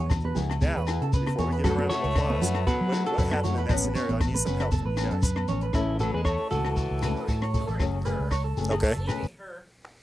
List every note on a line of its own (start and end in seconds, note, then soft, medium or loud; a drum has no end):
0.00 0.31 E2 medium
0.10 kick medium
0.10 cross-stick medium
0.10 closed hi-hat medium
0.10 low agogo medium
0.10 shekere medium
0.24 0.36 B4 medium
0.24 high conga medium
0.35 0.71 C#2 medium
0.35 0.53 B3 soft
0.35 0.53 E4 soft
0.35 0.52 G#4 soft
0.35 closed hi-hat soft
0.35 low conga medium
0.35 shekere medium
0.50 cross-stick medium
0.50 closed hi-hat soft
0.50 low agogo medium
0.61 0.75 G#4 medium
0.61 kick medium
0.61 closed hi-hat soft
0.61 high conga medium
0.61 shekere medium
0.76 0.98 E2 medium
0.76 1.00 B4 medium
0.87 1.05 B3 soft
0.87 1.04 E4 medium
0.87 1.04 G#4 medium
0.87 cross-stick medium
0.87 closed hi-hat soft
0.87 low agogo medium
0.87 shekere medium
1.02 1.34 C#3 medium
1.02 1.13 A4 medium
1.02 closed hi-hat soft
1.13 1.38 B4 medium
1.13 kick medium
1.13 closed hi-hat soft
1.13 shekere loud
1.26 cross-stick medium
1.26 high conga medium
1.26 low agogo medium
1.38 1.61 E2 medium
1.38 1.56 B3 soft
1.38 1.55 E4 soft
1.38 1.55 G#4 medium
1.38 1.52 C#5 medium
1.38 closed hi-hat soft
1.38 low conga medium
1.38 shekere medium
1.52 1.63 B4 medium
1.52 closed hi-hat soft
1.64 1.87 F#2 loud
1.64 1.81 E3 medium
1.64 1.89 F#3 medium
1.64 1.81 A3 medium
1.64 1.81 E4 medium
1.64 1.88 F#4 medium
1.64 1.81 F#4 medium
1.64 1.88 A4 medium
1.64 1.89 B4 medium
1.64 kick medium
1.64 cross-stick medium
1.64 closed hi-hat soft
1.64 low conga medium
1.64 low agogo medium
1.64 shekere medium
1.78 high conga medium
1.89 2.64 A3 loud
1.89 2.08 A3 soft
1.89 2.07 E4 medium
1.89 2.06 F#4 medium
1.89 2.63 A4 medium
1.89 2.63 C#5 loud
1.89 2.14 C#5 medium
1.89 closed hi-hat soft
1.89 low conga medium
1.89 shekere medium
2.04 2.42 C#2 medium
2.04 closed hi-hat soft
2.15 kick medium
2.15 cross-stick medium
2.15 closed hi-hat medium
2.15 low agogo medium
2.15 shekere medium
2.29 2.40 B4 medium
2.29 high conga medium
2.41 2.64 F#2 medium
2.41 2.59 A3 soft
2.41 2.58 E4 soft
2.41 2.58 F#4 medium
2.41 2.66 B4 medium
2.41 closed hi-hat soft
2.41 low conga medium
2.41 shekere medium
2.55 cross-stick medium
2.55 closed hi-hat soft
2.55 low agogo medium
2.67 3.04 F#3 medium
2.67 3.04 F#4 medium
2.67 2.80 A4 medium
2.67 3.04 B4 loud
2.67 kick medium
2.67 closed hi-hat soft
2.67 high conga medium
2.67 shekere medium
2.80 3.03 F#3 medium
2.80 3.05 B4 medium
2.92 3.11 A3 soft
2.92 3.10 E4 medium
2.92 3.10 F#4 medium
2.92 cross-stick medium
2.92 closed hi-hat soft
2.92 low agogo medium
2.92 shekere medium
3.06 3.42 F#3 medium
3.06 3.42 F#4 medium
3.06 3.41 A4 medium
3.06 3.18 A4 medium
3.06 closed hi-hat medium
3.18 3.58 F#2 loud
3.18 3.43 B4 medium
3.18 kick medium
3.18 closed hi-hat soft
3.18 shekere medium
3.31 cross-stick medium
3.31 high conga medium
3.31 low agogo medium
3.44 3.61 A3 soft
3.44 3.61 E4 medium
3.44 3.60 F#4 soft
3.44 3.57 C#5 medium
3.44 closed hi-hat medium
3.44 low conga medium
3.44 shekere medium
3.58 3.68 E2 medium
3.58 3.69 B4 medium
3.58 closed hi-hat medium
3.69 3.92 A1 medium
3.69 3.86 E3 medium
3.69 3.86 B3 medium
3.69 3.86 C#4 medium
3.69 3.94 B4 medium
3.69 kick medium
3.69 cross-stick medium
3.69 closed hi-hat medium
3.69 low conga medium
3.69 low agogo medium
3.69 shekere medium
3.84 high conga medium
3.95 4.12 B3 medium
3.95 4.11 C#4 medium
3.95 4.20 C#5 medium
3.95 closed hi-hat medium
3.95 low conga medium
3.95 shekere medium
4.09 4.42 A1 medium
4.09 closed hi-hat medium
4.09 high conga medium
4.21 kick medium
4.21 cross-stick medium
4.21 closed hi-hat medium
4.21 low agogo medium
4.21 shekere loud
4.34 4.45 B4 medium
4.34 high conga medium
4.46 4.81 F#1 medium
4.46 4.63 B3 soft
4.46 4.62 C#4 medium
4.46 4.71 B4 medium
4.46 closed hi-hat medium
4.46 low conga medium
4.46 shekere medium
4.60 cross-stick medium
4.60 closed hi-hat soft
4.60 low agogo medium
4.71 4.85 A4 medium
4.71 kick medium
4.71 closed hi-hat soft
4.71 high conga medium
4.71 shekere loud
4.85 5.08 A1 medium
4.85 5.10 B4 medium
4.97 5.15 B3 soft
4.97 5.14 C#4 medium
4.97 cross-stick medium
4.97 closed hi-hat soft
4.97 low agogo medium
4.97 shekere medium
5.11 5.44 F#2 medium
5.11 5.23 A4 medium
5.11 closed hi-hat soft
5.22 5.48 B4 medium
5.22 kick medium
5.22 closed hi-hat soft
5.22 shekere loud
5.36 cross-stick medium
5.36 high conga medium
5.36 low agogo medium
5.48 5.72 A1 medium
5.48 5.65 C#4 medium
5.48 5.62 C#5 medium
5.48 closed hi-hat medium
5.48 low conga medium
5.48 shekere medium
5.52 muted steel-string acoustic guitar stroke soft
5.61 5.74 B4 medium
5.61 closed hi-hat soft
5.73 6.09 A1 medium
5.73 5.91 E3 medium
5.73 5.91 A3 medium
5.73 5.99 C#4 medium
5.73 5.92 C#4 medium
5.73 5.99 E4 medium
5.73 5.99 A4 medium
5.73 5.92 A4 medium
5.73 kick medium
5.73 cross-stick medium
5.73 low agogo medium
5.73 shekere medium
5.78 6.00 C#3 medium
5.99 6.15 F#3 medium
5.99 6.18 A3 soft
5.99 6.17 C#4 soft
5.99 6.13 F#4 medium
5.99 6.16 A4 soft
5.99 6.13 A4 medium
5.99 6.25 B4 medium
5.99 closed hi-hat soft
5.99 shekere medium
6.14 6.36 E2 medium
6.14 6.26 G#3 medium
6.14 6.24 G#4 medium
6.14 6.25 B4 medium
6.25 6.51 A3 medium
6.25 6.49 A4 medium
6.25 6.49 C#5 medium
6.25 6.39 C#5 medium
6.25 kick medium
6.25 cross-stick medium
6.25 low agogo medium
6.25 shekere medium
6.39 6.64 A4 medium
6.50 6.86 C#2 medium
6.50 7.51 E3 medium
6.50 6.69 A3 soft
6.50 6.68 C#4 soft
6.50 7.50 F#4 medium
6.50 7.50 A4 medium
6.50 6.68 A4 soft
6.50 closed hi-hat soft
6.50 shekere medium
6.64 cross-stick medium
6.64 low agogo medium
6.77 7.02 A4 medium
6.77 kick medium
6.77 shekere medium
6.91 7.14 C#2 medium
7.02 7.20 A3 soft
7.02 7.20 C#4 soft
7.02 7.19 A4 soft
7.02 7.27 B4 medium
7.02 cross-stick medium
7.02 closed hi-hat soft
7.02 low agogo medium
7.02 shekere medium
7.16 shekere soft
7.28 7.63 A2 medium
7.28 7.42 A4 medium
7.28 kick medium
7.28 shekere medium
7.42 7.67 C#5 medium
7.42 cross-stick medium
7.42 low agogo medium
7.54 7.72 A3 soft
7.54 7.71 A4 medium
7.54 muted steel-string acoustic guitar stroke soft
7.54 kick medium
7.54 closed hi-hat soft
7.54 shekere medium
7.68 7.79 A1 medium
7.68 7.78 A4 medium
7.68 shekere soft
7.80 8.15 F#1 medium
7.80 7.96 F#3 medium
7.80 7.97 A3 medium
7.80 7.97 C#4 medium
7.80 7.97 G#4 medium
7.80 muted clean electric guitar stroke medium
7.80 kick medium
7.80 cross-stick medium
7.80 low agogo medium
7.80 shekere medium
8.05 8.23 A3 soft
8.05 8.23 C#4 soft
8.05 8.22 G#4 medium
8.05 8.30 B4 medium
8.05 closed hi-hat soft
8.05 shekere medium
8.20 8.53 C#2 medium
8.31 8.44 C#5 medium
8.31 kick medium
8.31 cross-stick medium
8.31 low agogo medium
8.31 shekere medium
8.44 8.69 A4 medium
8.57 8.80 F#1 medium
8.57 8.75 A3 soft
8.57 8.74 C#4 soft
8.57 8.74 G#4 medium
8.57 closed hi-hat soft
8.57 shekere medium
8.70 8.81 G#4 medium
8.70 cross-stick medium
8.70 low agogo medium
8.82 9.07 A4 medium
8.82 kick medium
8.82 shekere medium
8.97 9.07 F#1 medium
9.07 9.26 A3 soft
9.07 9.26 C#4 medium
9.07 9.25 G#4 medium
9.07 9.28 B4 medium
9.07 cross-stick medium
9.07 closed hi-hat soft
9.07 low agogo medium
9.07 shekere medium
9.23 9.28 F#1 medium
9.23 shekere soft